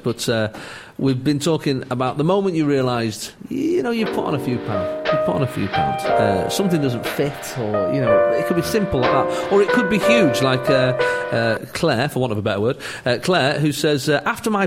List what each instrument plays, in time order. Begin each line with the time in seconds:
0.08 closed hi-hat
1.08 closed hi-hat
2.06 closed hi-hat
3.05 closed hi-hat
3.99 grand piano F3 G3
4.04 upright bass D#2, grand piano A#3, brush sweep, snare
4.10 grand piano D3
4.74 grand piano D#5
5.05 grand piano D#5, brush sweep, snare, hi-hat pedal
5.72 grand piano G5, snare
6.02 upright bass A#1, grand piano G3 D#5, brush sweep, snare
6.06 grand piano C4 F5
6.10 grand piano A#4 D5
7.05 brush sweep, snare, hi-hat pedal
7.74 grand piano D#5
8.01 upright bass G1, grand piano C#5, brush sweep
8.07 grand piano F4 B4 D5
8.98 grand piano F3 D#4
9.02 grand piano B2 C5, brush sweep, snare, hi-hat pedal
9.08 grand piano F4
9.68 grand piano B4, muted upright bass stroke, snare
9.98 upright bass D2, grand piano G3 B3, brush sweep, snare
10.03 grand piano F4 B4 D5
10.67 grand piano D#5
10.99 grand piano B4, brush sweep, snare, hi-hat pedal